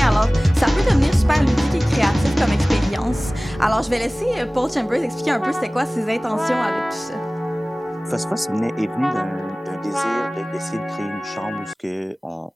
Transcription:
0.00 0.39 F#1 loud
0.00 0.14 A2 loud
0.00 2.89 E3 medium
0.00 2.89 C#4 medium
0.00 2.89 F#4 medium
0.00 2.92 B4 medium
0.00 snare soft
0.00 closed hi-hat medium
0.12 0.18 E3 medium
0.12 snare soft
0.22 0.32 F#2 medium
0.22 closed hi-hat medium
0.34 0.40 F#2 medium
0.34 closed hi-hat soft
0.34 low conga medium
0.45 0.52 F#2 loud
0.45 kick loud
0.45 closed hi-hat medium
0.45 low conga medium
0.57 0.66 F#1 soft
0.57 0.61 F#2 medium
0.57 snare medium
0.67 1.06 F#1 medium
0.67 0.72 E2 medium
0.67 snare loud
0.67 closed hi-hat medium
0.79 0.83 B2 medium
0.79 snare medium
0.89 1.04 A2 loud
0.89 kick loud
0.89 open hi-hat medium
0.89 high conga medium
1.02 1.08 E3 medium
1.02 snare medium
1.12 1.27 F#1 loud
1.12 1.23 F#2 medium
1.12 kick loud
1.12 closed hi-hat medium
1.12 high conga medium
1.25 1.31 F#2 medium
1.35 2.64 C#2 medium
1.35 1.42 F#2 loud
1.35 closed hi-hat medium
1.35 high conga medium
1.47 1.51 F#2 medium
1.47 snare soft
1.58 1.62 E2 medium
1.58 snare loud
1.58 closed hi-hat medium
1.70 1.73 B2 medium
1.80 1.94 A2 loud
1.80 closed hi-hat medium
1.92 1.98 E3 medium
1.92 snare medium
2.03 2.13 F#2 medium
2.03 snare loud
2.03 closed hi-hat medium
2.15 2.27 F#2 medium
2.15 snare soft
2.15 high conga medium
2.15 low conga medium
2.25 2.30 F#1 medium
2.25 snare soft
2.25 closed hi-hat medium
2.25 low conga medium
2.37 2.41 B2 medium
2.37 snare loud
2.37 closed hi-hat medium
2.48 2.52 F#3 medium
2.48 snare medium
2.60 2.69 F#2 loud
2.60 snare soft
2.60 closed hi-hat medium
2.70 2.85 A1 loud
2.70 2.75 F#3 medium
2.70 snare loud
2.70 closed hi-hat medium
2.82 2.89 F#3 medium
2.82 snare medium
2.93 11.73 E3 medium
2.93 11.73 C#4 medium
2.93 11.73 F#4 medium
2.93 10.14 A4 medium
2.93 impact medium
5.41 5.49 F#4 medium
5.53 5.60 F#4 medium
6.32 6.95 E4 medium
9.02 9.10 F#4 medium
9.15 9.21 F#4 medium
9.93 10.27 C#4 medium
10.15 11.73 C#5 medium

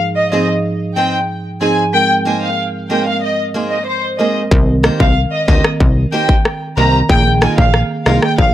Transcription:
0.16 0.30 D#5 medium
0.32 0.48 G#2 medium
0.32 0.49 F3 medium
0.32 0.53 C4 medium
0.32 0.49 D#4 medium
0.32 0.48 D#4 medium
0.32 0.49 G#4 medium
0.32 0.47 G#4 medium
0.32 0.47 C5 medium
0.32 0.46 D#5 medium
0.48 muted steel-string acoustic guitar stroke soft
0.96 1.18 C4 medium
0.96 1.18 D#4 medium
0.96 1.19 G#4 medium
0.96 1.19 C5 medium
0.96 1.11 G5 medium
1.61 1.78 G#2 medium
1.61 1.78 F3 medium
1.61 1.82 C4 medium
1.61 1.78 D#4 medium
1.61 1.83 D#4 medium
1.61 1.78 G#4 medium
1.61 1.83 G#4 medium
1.61 1.83 C5 medium
1.61 1.75 G#5 medium
1.93 2.53 G#3 medium
1.93 2.53 C4 medium
1.93 2.53 A#4 loud
1.93 2.08 G5 loud
2.25 2.47 A#3 medium
2.25 2.47 D#4 medium
2.25 2.48 G#4 medium
2.25 2.48 C5 medium
2.25 2.40 G#5 medium
2.42 2.56 F5 medium
2.90 3.07 G#3 medium
2.90 3.11 A#3 medium
2.90 3.07 C4 medium
2.90 3.06 D#4 medium
2.90 3.06 G#4 medium
2.90 3.07 A#4 medium
2.90 3.05 C5 medium
2.90 3.04 G5 medium
3.06 3.21 F5 medium
3.06 muted steel-string acoustic guitar stroke soft
3.22 3.37 D#5 medium
3.54 3.76 A#3 medium
3.54 3.76 D#4 medium
3.54 3.77 G#4 medium
3.54 3.77 C5 medium
3.71 3.85 D#5 medium
3.87 4.01 C5 medium
4.19 4.36 G#3 medium
4.19 4.41 A#3 medium
4.19 4.36 C4 medium
4.19 4.41 D#4 medium
4.19 4.41 G#4 medium
4.19 4.36 A#4 medium
4.19 4.41 C5 medium
4.19 4.33 D#5 medium
4.51 4.90 C2 loud
4.51 5.11 D#3 medium
4.51 5.11 C4 medium
4.51 5.11 A#4 loud
4.51 kick loud
4.83 5.05 A#3 medium
4.83 5.05 D#4 medium
4.83 5.06 G4 medium
4.83 5.06 C5 medium
4.83 cross-stick loud
5.00 5.26 C2 medium
5.00 5.14 F5 medium
5.00 kick loud
5.32 5.46 D#5 medium
5.48 5.61 D2 loud
5.48 5.65 D#3 medium
5.48 5.70 A#3 medium
5.48 5.65 C4 medium
5.48 5.64 D#4 medium
5.48 5.64 G4 loud
5.48 5.65 A#4 medium
5.48 5.63 C5 medium
5.48 5.62 D#5 medium
5.48 kick medium
5.64 muted steel-string acoustic guitar stroke soft
5.64 cross-stick loud
5.80 6.06 C2 loud
5.80 kick medium
6.12 6.34 A#3 medium
6.12 6.34 D#4 medium
6.12 6.35 G4 medium
6.12 6.35 C5 loud
6.12 6.27 G5 medium
6.29 kick loud
6.45 cross-stick medium
6.77 7.03 C2 loud
6.77 6.94 D#3 medium
6.77 6.99 A#3 medium
6.77 6.94 C4 medium
6.77 6.99 D#4 medium
6.77 6.99 G4 medium
6.77 6.94 A#4 medium
6.77 6.99 C5 medium
6.77 6.91 A#5 medium
7.09 7.48 A#1 loud
7.09 7.69 D#3 medium
7.09 7.69 A#3 medium
7.09 7.69 G#4 loud
7.09 7.24 G5 loud
7.09 kick loud
7.41 7.63 G#3 medium
7.41 7.63 D#4 medium
7.41 7.64 F4 medium
7.41 7.64 A#4 medium
7.41 7.56 G#5 medium
7.41 cross-stick loud
7.58 7.84 A#1 loud
7.58 7.72 F5 medium
7.58 kick loud
7.74 cross-stick medium
8.06 8.19 C2 loud
8.06 8.23 D#3 medium
8.06 8.28 G#3 medium
8.06 8.23 A#3 medium
8.06 8.22 D#4 medium
8.06 8.22 F4 medium
8.06 8.23 G#4 medium
8.06 8.21 A#4 loud
8.06 8.21 F5 medium
8.06 cross-stick medium
8.22 8.37 G5 medium
8.22 muted steel-string acoustic guitar stroke soft
8.22 cross-stick medium
8.38 8.54 A#1 medium
8.38 8.53 F5 medium
8.38 kick medium

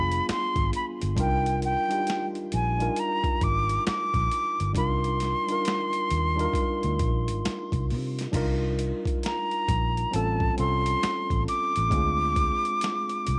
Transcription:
0.00 0.19 F1 medium
0.00 0.83 G3 medium
0.00 0.86 B3 medium
0.00 0.84 D4 medium
0.00 0.84 F4 medium
0.00 0.85 G#4 medium
0.00 0.29 B5 medium
0.12 closed hi-hat medium
0.29 0.71 C6 medium
0.29 muted fingered electric bass stroke soft
0.29 snare loud
0.29 closed hi-hat medium
0.56 0.70 G#1 medium
0.56 kick medium
0.56 closed hi-hat soft
0.73 0.86 B5 medium
0.73 closed hi-hat medium
1.02 1.15 G1 medium
1.02 closed hi-hat medium
1.15 1.75 C2 medium
1.15 1.70 G3 medium
1.15 1.71 D4 medium
1.15 1.71 D#4 medium
1.15 1.72 F4 medium
1.15 kick loud
1.15 closed hi-hat medium
1.20 1.72 A#4 medium
1.20 1.60 G5 medium
1.46 closed hi-hat soft
1.62 2.26 G5 medium
1.62 closed hi-hat medium
1.88 2.53 G3 medium
1.88 2.54 D4 medium
1.88 2.55 D#4 medium
1.88 2.55 F4 medium
1.88 closed hi-hat soft
1.93 2.56 G4 medium
2.07 snare medium
2.07 closed hi-hat medium
2.35 closed hi-hat soft
2.52 2.88 A#1 medium
2.52 3.01 G#5 medium
2.52 closed hi-hat medium
2.78 4.16 G3 medium
2.78 4.17 D4 medium
2.78 4.17 D#4 medium
2.78 4.18 F4 medium
2.78 closed hi-hat soft
2.82 4.18 A#4 medium
2.96 3.45 A#5 medium
2.96 closed hi-hat medium
3.24 kick medium
3.24 closed hi-hat soft
3.41 3.77 G#1 medium
3.41 3.87 D6 loud
3.41 kick medium
3.41 closed hi-hat medium
3.69 closed hi-hat medium
3.87 4.72 D6 loud
3.87 muted fingered electric bass stroke soft
3.87 snare loud
3.87 closed hi-hat medium
4.14 4.28 A#1 medium
4.14 kick medium
4.14 closed hi-hat soft
4.31 closed hi-hat medium
4.60 4.73 G1 medium
4.60 closed hi-hat medium
4.73 5.33 C2 medium
4.73 5.28 G3 medium
4.73 5.29 D4 medium
4.73 5.29 D#4 medium
4.73 5.30 F4 medium
4.73 kick loud
4.73 closed hi-hat medium
4.77 5.30 A#4 medium
4.77 7.86 C6 medium
5.04 closed hi-hat soft
5.20 snare soft
5.20 closed hi-hat medium
5.47 6.12 G3 medium
5.47 6.12 D4 medium
5.47 6.13 D#4 medium
5.47 6.14 F4 medium
5.47 closed hi-hat soft
5.52 6.14 A#4 medium
5.65 snare medium
5.65 closed hi-hat medium
5.93 closed hi-hat soft
6.10 6.46 D#2 medium
6.10 closed hi-hat medium
6.36 7.74 G3 medium
6.36 7.75 D4 medium
6.36 7.76 D#4 medium
6.36 7.76 F4 medium
6.36 closed hi-hat soft
6.41 7.77 A#4 loud
6.54 kick medium
6.54 closed hi-hat medium
6.83 6.97 D2 medium
6.83 closed hi-hat soft
6.99 7.30 A#1 medium
6.99 kick medium
6.99 closed hi-hat medium
7.28 7.42 G#1 medium
7.28 closed hi-hat medium
7.45 muted fingered electric bass stroke soft
7.45 snare loud
7.45 closed hi-hat medium
7.72 7.93 C2 medium
7.72 kick medium
7.72 closed hi-hat soft
7.90 8.26 C3 medium
7.90 open hi-hat soft
8.19 snare soft
8.19 closed hi-hat medium
8.32 8.92 C2 medium
8.32 9.72 G3 medium
8.32 9.73 D4 medium
8.32 9.73 D#4 medium
8.32 9.74 F4 medium
8.32 kick loud
8.32 closed hi-hat medium
8.32 crash medium
8.36 9.75 A#4 medium
8.79 closed hi-hat medium
9.05 kick medium
9.05 closed hi-hat soft
9.23 10.15 A#5 medium
9.23 snare loud
9.23 closed hi-hat medium
9.51 closed hi-hat soft
9.68 10.04 A#1 medium
9.68 kick medium
9.68 closed hi-hat medium
9.97 closed hi-hat soft
10.11 10.49 A1 medium
10.11 10.50 G3 medium
10.11 10.50 C4 medium
10.11 10.51 C#4 medium
10.11 10.52 F4 medium
10.11 10.58 A5 medium
10.11 closed hi-hat medium
10.16 10.52 A4 medium
10.40 kick medium
10.56 10.94 C2 medium
10.56 11.64 G3 medium
10.56 11.65 C4 medium
10.56 11.65 C#4 medium
10.56 11.66 F4 medium
10.56 11.44 C6 loud
10.56 closed hi-hat medium
10.60 11.67 A4 medium
10.86 closed hi-hat medium
11.03 muted fingered electric bass stroke soft
11.03 snare loud
11.03 closed hi-hat medium
11.30 11.44 A1 medium
11.30 kick medium
11.30 closed hi-hat soft
11.48 13.39 D6 loud
11.48 closed hi-hat medium
11.76 11.89 A1 medium
11.76 closed hi-hat medium
11.90 12.50 D2 medium
11.90 13.31 G#3 medium
11.90 13.31 C4 medium
11.90 13.32 D4 medium
11.90 13.32 F4 medium
11.90 kick loud
11.90 closed hi-hat medium
11.95 13.33 G#4 medium
12.36 kick medium
12.36 closed hi-hat medium
12.65 closed hi-hat soft
12.81 snare medium
12.81 closed hi-hat medium
13.09 closed hi-hat soft
13.27 13.39 C2 medium
13.27 closed hi-hat medium

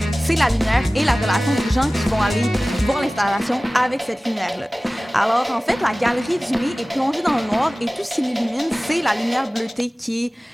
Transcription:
0.00 0.44 D#2 medium
0.00 0.07 G#3 medium
0.00 shaker soft
0.13 closed hi-hat medium
0.13 shaker soft
0.25 closed hi-hat soft
0.25 shaker soft
0.36 closed hi-hat medium
0.36 shaker medium
0.49 0.80 G#1 medium
0.49 closed hi-hat soft
0.49 shaker soft
0.61 snare loud
0.61 closed hi-hat medium
0.61 shaker soft
0.74 0.85 F#3 loud
0.74 kick medium
0.74 shaker soft
0.85 1.52 G#2 medium
0.85 kick medium
0.85 closed hi-hat medium
0.85 shaker medium
0.98 snare soft
0.98 shaker soft
1.09 1.21 G#3 medium
1.09 kick loud
1.09 closed hi-hat medium
1.09 shaker soft
1.22 1.57 B3 loud
1.22 closed hi-hat soft
1.22 shaker soft
1.34 open hi-hat medium
1.34 shaker medium
1.46 shaker soft
1.58 1.69 G#3 medium
1.58 snare loud
1.58 closed hi-hat medium
1.58 shaker soft
1.70 kick medium
1.70 shaker soft
1.82 2.08 D#2 medium
1.82 closed hi-hat medium
1.82 shaker medium
1.94 2.04 G#3 medium
1.94 snare soft
1.94 shaker soft
2.06 2.24 G#1 medium
2.06 snare loud
2.06 closed hi-hat medium
2.06 shaker soft
2.19 2.29 B3 loud
2.19 snare soft
2.19 shaker soft
2.30 2.54 G#2 loud
2.30 2.41 D#4 medium
2.30 closed hi-hat medium
2.30 shaker medium
2.42 2.53 F#4 medium
2.42 shaker soft
2.54 2.64 G#1 medium
2.54 2.66 B3 loud
2.54 snare medium
2.54 closed hi-hat medium
2.54 shaker soft
2.61 snare loud
2.61 closed hi-hat medium
2.67 2.73 F#3 medium
2.67 snare medium
2.67 closed hi-hat medium
2.67 shaker soft
2.73 snare medium
2.73 closed hi-hat medium
2.78 2.90 G#3 medium
2.78 kick loud
2.78 closed hi-hat medium
2.78 shaker medium
2.91 3.01 F#4 loud
2.91 shaker soft
3.03 closed hi-hat medium
3.15 closed hi-hat soft
3.15 shaker soft
3.27 closed hi-hat medium
3.27 shaker medium
3.40 snare soft
3.52 closed hi-hat medium
3.64 snare soft
3.75 closed hi-hat medium
3.75 shaker medium
3.88 shaker soft
3.99 closed hi-hat medium
3.99 shaker soft
4.12 shaker soft
4.24 closed hi-hat medium
4.24 shaker medium
4.36 closed hi-hat soft
4.36 shaker soft
4.48 closed hi-hat medium
4.48 shaker soft
4.60 shaker soft
4.72 closed hi-hat medium
4.72 shaker medium
4.84 snare soft
4.97 closed hi-hat medium
4.97 shaker soft
5.09 closed hi-hat soft
5.09 shaker soft
5.21 open hi-hat medium
5.21 shaker medium
5.33 shaker soft
5.45 closed hi-hat medium
5.45 shaker soft
5.58 shaker soft
5.69 snare loud
5.69 closed hi-hat medium
5.69 shaker medium
5.82 shaker soft
5.93 closed hi-hat medium
5.93 shaker soft
6.05 snare medium
6.05 closed hi-hat medium
6.18 shaker medium
6.30 closed hi-hat medium
6.30 shaker soft
6.41 closed hi-hat medium
6.41 shaker soft
6.53 snare loud
6.53 closed hi-hat medium
6.66 shaker medium
6.78 closed hi-hat medium
6.78 shaker soft
6.90 closed hi-hat medium
6.90 shaker soft
7.02 closed hi-hat soft
7.02 shaker soft
7.13 closed hi-hat medium
7.13 shaker medium
7.27 snare soft
7.27 shaker soft
7.38 closed hi-hat medium
7.38 shaker soft
7.51 snare soft
7.51 shaker soft
7.63 closed hi-hat medium
7.63 shaker medium
7.75 shaker soft
7.87 closed hi-hat medium
7.87 shaker soft
7.99 shaker soft
8.11 closed hi-hat medium
8.11 shaker medium
8.23 closed hi-hat soft
8.23 shaker soft
8.35 closed hi-hat medium
8.35 shaker soft
8.48 shaker soft
8.59 closed hi-hat medium
8.59 shaker medium
8.71 snare soft
8.71 shaker soft
8.83 closed hi-hat medium
8.83 shaker soft
8.96 closed hi-hat soft
8.96 shaker soft
9.08 open hi-hat medium
9.08 shaker medium
9.20 shaker soft
9.32 closed hi-hat medium
9.32 shaker soft
9.44 shaker soft
9.56 closed hi-hat medium
9.56 shaker medium
9.69 shaker soft

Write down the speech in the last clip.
c'est la lumière et la relation des gens qui vont aller voir l'installation avec cette lumière-là. Alors, en fait, la galerie du mai est plongée dans le noir et tout ce qui l'illumine, c'est la lumière bleutée qui est